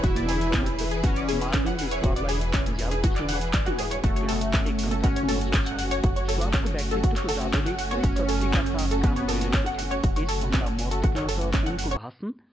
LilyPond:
<<
  \new Staff \with { instrumentName = "Synth pluck" } { \time 4/4 \key fis \minor \tempo 4 = 120 <fis' fis''>16 <d'' d'''>16 <gis' gis''>16 r16 <cis' cis''>16 r8 <gis' gis''>16 <fis' fis''>16 <d'' d'''>16 <gis' gis''>16 r16 <cis' cis''>16 <fis'' fis'''>16 <fis'' fis'''>16 <cis'' cis'''>16 | <fis' fis''>16 <d'' d'''>16 <gis' gis''>16 r16 <cis' cis''>16 r8 <gis' gis''>16 <fis' fis''>16 <d'' d'''>16 <fis'' fis'''>16 r16 <d'' d'''>16 <fis' fis''>16 <gis' gis''>16 <cis'' cis'''>16 | <fis' fis''>16 <cis'' cis'''>16 <a' a''>16 r16 <cis' cis''>16 r8 <a' a''>16 <fis' fis''>16 <cis'' cis'''>16 <a' a''>16 r16 <cis' cis''>16 <fis'' fis'''>16 <fis'' fis'''>16 <cis'' cis'''>16 | <fis' fis''>16 <cis'' cis'''>16 <a' a''>16 r16 <cis' cis''>16 r8 <a' a''>16 <fis' fis''>16 <cis'' cis'''>16 <a' a''>16 r16 <cis' cis''>16 <fis'' fis'''>16 <fis'' fis'''>16 <cis'' cis'''>16 |
<fis' fis''>16 <cis'' cis'''>16 <a' a''>16 r16 <cis' cis''>16 r8 <a' a''>16 <fis' fis''>16 <cis'' cis'''>16 <a' a''>16 r16 <cis' cis''>16 <fis'' fis'''>16 <fis'' fis'''>16 <cis'' cis'''>16 | <fis' fis''>16 <cis'' cis'''>16 <a' a''>16 r16 <cis' cis''>16 r8 <a' a''>16 <fis' fis''>16 <cis'' cis'''>16 <a' a''>16 r16 <cis' cis''>16 <fis'' fis'''>16 <fis'' fis'''>16 <cis'' cis'''>16 | }
  \new Staff \with { instrumentName = "String section" } { \time 4/4 \key fis \minor <e e' gis' b'>1~ | <e e' gis' b'>1 | <a cis' fis'>1~ | <a cis' fis'>1~ |
<a cis' fis'>1~ | <a cis' fis'>1 | }
  \new Staff \with { instrumentName = "Analog polysynth" } { \time 4/4 \key fis \minor e'2 cis'4 r4 | r1 | a2 cis'4 r4 | r1 |
cis'2 b4 r4 | r1 | }
  \new Staff \with { instrumentName = "Analog synth bass" } { \clef bass \time 4/4 \key fis \minor e,,1 | e,,1 | fis,,1 | fis,,1 |
fis,,1 | fis,,1 | }
  \new DrumStaff \with { instrumentName = "Drums" } \drummode { \time 4/4 <hh bd>16 hh16 hho16 hh16 <hc hh bd>16 hh16 hho16 hh16 <hh bd>16 hh16 hho16 hh16 <hc hh bd>16 hh16 hho16 hh16 | <hh bd>16 hh16 hho16 hh16 <hc hh bd>16 hh16 hho16 hh16 <hh bd>16 <hc hh>16 hho16 hh16 <hc hh bd>16 hh16 hho16 hh16 | <hh bd>16 hh16 hho16 hh16 <hc hh bd>16 hh16 hho16 hh16 <hh bd>16 hh16 hho16 hh16 <hc hh bd>16 hh16 hho16 hh16 | <hh bd>16 hh16 hho16 hh16 <hc hh bd>16 hh16 hho16 hh16 <hh bd>16 <hc hh>16 hho16 hh16 <hc hh bd>16 hh16 hho16 hh16 |
<hh bd>16 hh16 hho16 hh16 <hc hh bd>16 hh16 hho16 hh16 <hh bd>16 hh16 hho16 hh16 <hc hh bd>16 hh16 hho16 hh16 | <hh bd>16 hh16 hho16 hh16 <hc hh bd>16 hh16 hho16 hh16 <hh bd>16 <hc hh>16 hho16 hh16 <hc hh bd>16 hh16 hho16 hh16 | }
>>